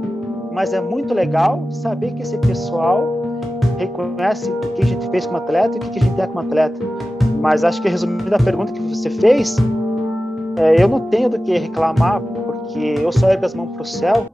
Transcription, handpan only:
X:1
M:6/8
L:1/16
Q:3/8=50
K:Gm
V:1 name="Handpan"
z B,2 B2 B,2 G2 B,2 B | B,2 B2 B,2 G2 B,2 B2 | B,2 B2 B,2 G2 B,2 B2 | A,2 A2 A,2 F2 A,2 A2 |
A,2 A2 A,2 F2 A,2 A2 | B,2 B2 B,2 G2 B,2 B2 |]
V:2 name="Handpan" clef=bass
G,6 D,2 z2 G,2 | G,6 G,4 G,2 | G,6 G,4 G,2 | G,6 G,4 G,2 |
G,6 G,4 G,2 | G,6 G,4 G,2 |]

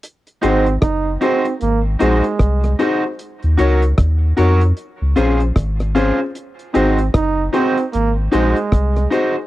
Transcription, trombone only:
X:1
M:4/4
L:1/16
Q:"Swing 16ths" 1/4=76
K:Abmix
V:1 name="Trombone"
z2 C2 E2 C2 B, z A,4 z2 | z16 | z2 C2 E2 C2 B, z A,4 z2 |]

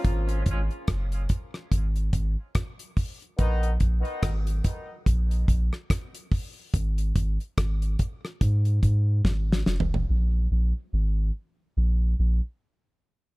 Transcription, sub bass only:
X:1
M:4/4
L:1/16
Q:"Swing 16ths" 1/4=72
K:Abdor
V:1 name="Sub bass" clef=bass
A,,,2 A,,, z G,,,2 z2 A,,,2 A,,, z4 z | B,,,2 B,,, z A,,,2 z2 B,,,2 B,,, z4 z | A,,,2 A,,, z A,,,2 z2 A,,2 A,,2 A,,,2 F,,,2 | B,,,2 B,,, z A,,,2 z2 B,,,2 B,,, z4 z |]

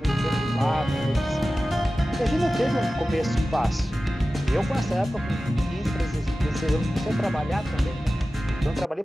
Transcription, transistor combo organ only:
X:1
M:4/4
L:1/16
Q:1/4=108
K:Bbm
V:1 name="Transistor combo organ"
[A,CDF]2 z3 [A,DFc]2 z3 [A,CEF]2 z2 [A,CEF]2 | z3 [A,CDF]2 z2 [A,CDF] z4 [A,CEF]2 z2 | [A,CDF]2 z3 [A,CDF]2 z3 [A,CEF]2 z2 [A,CEF]2 | z3 [A,CDF]2 z2 [A,CDF] z4 [A,CEF]2 z2 |]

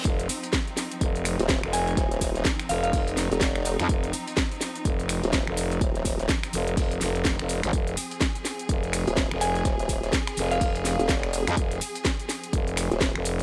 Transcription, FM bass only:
X:1
M:4/4
L:1/16
Q:"Swing 16ths" 1/4=125
K:Fm
V:1 name="FM bass" clef=bass
F,,,2 z6 F,,,3 z2 F,,,3 | z6 F,,,2 F,,,3 z4 F,, | F,,,2 z6 F,,,3 z2 F,,,3 | z6 F,,,2 F,,,2 F,,,3 F,,,2 A,,, |
F,,,2 z6 F,,,3 z2 F,,,3 | z6 F,,,2 F,,,3 z4 F,, | F,,,2 z6 F,,,3 z2 F,,,3 |]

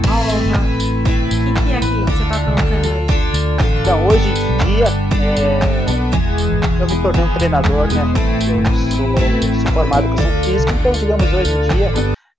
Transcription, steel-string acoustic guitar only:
X:1
M:4/4
L:1/8
Q:"Swing 16ths" 1/4=118
K:Am
V:1 name="Steel-string acoustic guitar"
[A,,A,CEB]2 [A,CEB]2 [A,,A,CEB]2 [A,CEB] [CEB] | [D,DFA]2 [D,DFA] [DFA] [D,DFA]2 [D,DFA] [B,DA] | [G,B,DA]2 [G,B,DA]2 [G,B,DA]2 [G,B,DA] [B,DA] | [E,,E,^G,B,E^G]2 [G,EG] [G,B,EG] [E,,E,G,B,EG]2 [G,B,EG] [G,B,EG] |
[A,,A,CEB]2 [A,CEB] [CEB] [A,,A,CEB]2 [A,CEB] [CEB] | [D,DFA]2 [D,DFA]2 [D,DFA]2 [D,DFA] [B,DA] |]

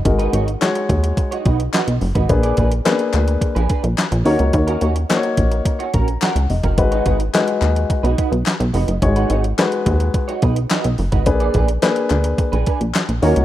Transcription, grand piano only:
X:1
M:4/4
L:1/8
Q:1/4=107
K:A#phr
V:1 name="Grand piano"
[G,DFA] z [G,DFc]3 z3 | [A,=DGB] z [A,B,DGB]3 z2 [A,^DFc]- | [A,DFc] z [A,DF^Bc]3 a f d | [G,DFB] z [G,DFB]3 z3 |
[G,DFc] z [G,DFB]3 z3 | [A,=DGB] z [A,DGB]3 z2 [A,^DEFc] |]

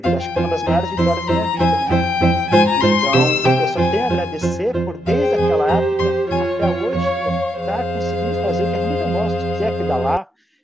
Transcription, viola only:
X:1
M:2/4
L:1/8
Q:1/4=94
K:Fm
V:1 name="Viola"
F F =E E | =E E E E | F F G G | F F F F |
A2 G2 | F2 d z | A4- | A4 |]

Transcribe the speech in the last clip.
vida, acho que foi uma das maiores vitórias da minha vida, né? Então, eu só tenho a agradecer por, desde aquela época até hoje, eu estar conseguindo fazer o que realmente eu gosto, que é pedalar,